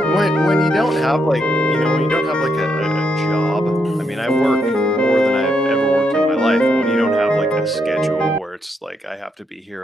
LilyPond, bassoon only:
\new Staff \with { instrumentName = "Bassoon" } { \clef bass \time 6/8 \key aes \major \tempo 4. = 86 ees,2. | c,4. ees,4. | aes,2~ aes,8 r8 | c8. bes,16 aes,8 c4 des8~ |
des4 ees8 bes,8 c8 bes,8 | aes,4. ees,4. | }